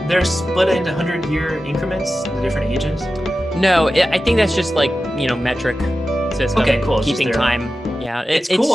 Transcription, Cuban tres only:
Already playing: G4
0.22 E4
0.48 B4
0.99 E5
1.24 G4
1.49 C5
2.00 D5
2.25 B4
2.50 D5
3.01 F#4
3.27 D5
3.52 A4
4.02 G4
4.28 E4
4.53 B4
5.04 E5
5.30 G4
5.56 C5
6.07 D5
6.33 B4
6.58 D5
7.09 F#4
7.34 D5
7.60 A4

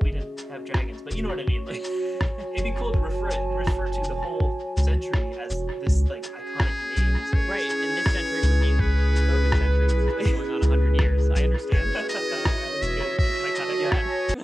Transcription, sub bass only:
0.01 F#1
1.11 E1
2.57 F#1
4.03 E1
4.77 C#2
5.50 E1
5.87 C#2
6.97 B1
8.43 C#2
9.89 B1
10.62 C#2
11.35 B1
11.72 F#1
12.82 E1
14.28 F#1

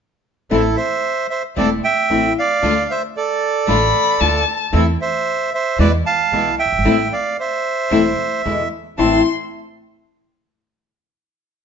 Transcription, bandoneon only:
0.51 E4 A4
0.76 C5 E5
1.30 C5 E5
1.57 A4 D5
1.84 E5 G5
2.38 D5 F5
2.91 C5 E5
3.17 A4 D5
4.74 E4 A4
5.01 C5 E5
5.54 C5 E5
5.80 B4 D5
6.06 F5 A5
6.59 E5 G5
7.13 D5 F5
7.40 C5 E5
8.98 A5

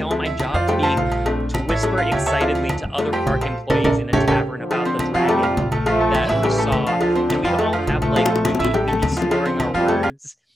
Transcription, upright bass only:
Already playing: D2
0.54 F2
0.96 A#1
1.68 A1
2.11 D2
2.83 F2
3.27 A#1
3.70 A#1
3.84 A#1
4.13 A1
4.27 A1
5.14 F2
5.57 A#1
6.29 A1
6.72 D2
7.43 F2
7.87 A#1
8.59 A1
9.02 D2
9.74 F2

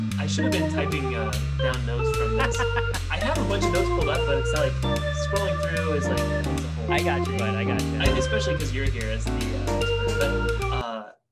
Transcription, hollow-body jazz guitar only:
3.35 G3 D4 F4 A#4
4.83 G3 D4 F4 A#4
6.04 G3 D4 F4 A#4
6.45 D#3 A#3 C#4 G4
7.66 D#3 A#3 C#4 G4
8.05 D3 A3 C4 F#4
9.25 D3 A3 C4 F#4
9.67 G3 D4 F4 A#4
10.22 G3 D4 F4 A#4

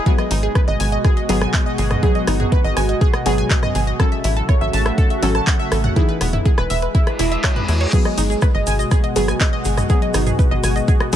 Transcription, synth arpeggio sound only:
0.06 G#4
0.18 D#5
0.31 D#4
0.43 G#4
0.55 B4
0.68 D#5
0.80 G#5
0.92 D#5
1.05 G#4
1.17 D#5
1.29 G#4
1.41 G#5
1.54 D#5
1.66 D#5
1.78 G#4
1.91 D#5
2.03 G#4
2.15 D#5
2.28 D#4
2.40 G#4
2.52 B4
2.64 D#5
2.77 G#5
2.89 D#5
3.01 G#4
3.14 D#5
3.26 G#4
3.38 G#5
3.50 D#5
3.63 D#5
3.75 G#4
3.87 D#5
4.00 A4
4.12 E5
4.24 E4
4.37 A4
4.49 C#5
4.61 E5
4.73 A5
4.86 E5
4.98 A4
5.10 E5
5.23 A4
5.35 A5
5.47 F#5
5.59 E5
5.72 A4
5.84 F#5
5.96 E4
6.09 B4
6.21 B3
6.33 E4
6.46 G#4
6.58 B4
6.70 E5
6.82 B4
6.95 E4
7.07 B4
7.19 E4
7.32 E5
7.44 C#5
7.56 B4
7.69 E4
7.81 C#5
7.93 G#4
8.05 D#5
8.18 D#4
8.30 G#4
8.42 B4
8.55 D#5
8.67 G#5
8.79 D#5
8.91 G#4
9.04 D#5
9.16 G#4
9.28 G#5
9.41 D#5
9.53 D#5
9.65 G#4
9.77 D#5
9.90 G#4
10.02 D#5
10.14 D#4
10.27 G#4
10.39 B4
10.51 D#5
10.64 G#5
10.76 D#5
10.88 G#4
11.00 D#5

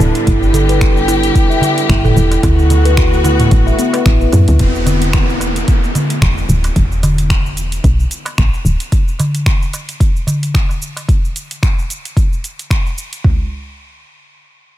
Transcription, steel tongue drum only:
0.00 E4
0.27 E4
0.54 A4
0.69 B4
0.81 G4
1.08 E4
1.50 E5
1.89 E4
2.04 A4
2.16 E4
2.43 E4
2.70 A4
2.85 B4
2.97 F#4
3.24 E4
3.67 E5
3.79 B3
3.94 B4
4.06 E4
4.21 B4
4.33 E4

